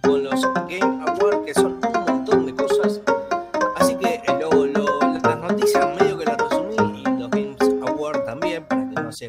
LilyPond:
\new Staff \with { instrumentName = "Harpsichord" } { \time 3/4 \key f \minor \tempo 4 = 80 << { aes'8 c''8 bes'8 aes'8 g'8 f'8 | g'8 aes'8 bes'8. c''16 des''4 | \key aes \major aes'8 c''8 bes'8 aes'16 f'16 g'8 bes'8 | bes'4 aes'4 r4 | } \\ { \tuplet 3/2 { f,8 c'8 f8 c'8 f'8 ees'8 f,8 bes8 <c' e'>8 } | \tuplet 3/2 { f,8 des'8 aes8 des'8 f'8 ees'8 f,8 bes8 <des' f'>8 } | \tuplet 3/2 { f,8 aes8 <c' f'>8 bes,8 aes8 <des' f'>8 ees,8 bes8 <des' ees'>8 } | \tuplet 3/2 { aes,8 c'8 aes8 c'8 ees'8 des'8 ees'8 c'8 ees8 } | } >> }